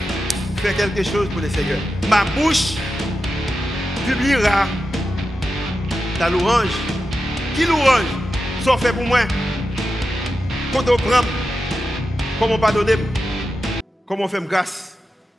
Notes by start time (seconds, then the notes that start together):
0.08 B0 B1 F#2 B2, snare, ride bell
0.33 B0 B1 F#2
0.56 F#1 F#2 C#3 F#3, kick, ride bell
0.82 B0 B1 F#2
1.06 B0 B1 F#2, snare, ride bell
1.30 B0 B1 F#2
1.54 G1 G2 D3 G3, kick, ride bell
1.79 B0 B1 F#2
2.02 A1 A2 E3 A3, snare, ride bell
2.27 B0 B1 F#2 B2, kick
2.51 B0 B1 F#2, kick, ride bell
2.77 C#1 C#2 G#2 C#3
2.99 B0 B1 F#2, snare, ride bell
3.23 D1 D2 A2 D3, kick
3.47 B0 B1 F#2 B2, kick, ride bell
3.72 F#1 F#2 C#3 F#3
3.96 B0 B1 F#2 B2, snare, ride bell
4.20 B0 B1 F#2
4.44 F#1 F#2 C#3 F#3, kick, ride bell
4.68 B0 B1 F#2
4.93 B0 B1 F#2, snare, ride bell
5.17 B0 B1 F#2
5.42 G1 G2 D3 G3, kick, ride bell
5.67 B0 B1 F#2
5.91 A1 A2 E3 A3, snare, ride bell
6.16 B0 B1 F#2 B2, kick
6.40 B0 B1 F#2, kick, ride bell
6.64 C#1 C#2 G#2 C#3
6.89 B0 B1 F#2, snare, ride bell
7.12 D1 D2 A2 D3, kick
7.37 B0 B1 F#2 B2, kick, ride bell
7.63 F#1 F#2 C#3 F#3
7.86 B0 B1 F#2 B2, snare, ride bell
8.10 B0 B1 F#2
8.34 F#1 F#2 C#3 F#3, kick, ride bell
8.57 B0 B1 F#2
8.81 B0 B1 F#2, snare, ride bell
9.06 B0 B1 F#2
9.30 G1 G2 D3 G3, kick, ride bell
9.54 B1 F#2
9.78 A1 A2 E3 A3, snare, ride bell
10.02 B0 B1 F#2 B2, kick
10.26 B0 B1 F#2, kick, ride bell
10.51 C#1 C#2 G#2 C#3
10.73 B0 B1 F#2, snare, ride bell
10.98 D1 D2 A2 D3, kick
11.23 B0 B1 F#2 B2, kick, ride bell
11.47 F#1 F#2 C#3 F#3
11.71 B0 B1 F#2 B2, snare, ride bell
11.95 B0 B1 F#2
12.19 F#1 F#2 C#3 F#3, kick, ride bell
12.43 B0 B1 F#2
12.67 B0 B1 F#2, snare, ride bell
12.91 B0 B1 F#2
13.15 G1 G2 D3 G3, kick, ride bell
13.40 B0 B1 F#2
13.63 A1 A2 E3 A3, snare, ride bell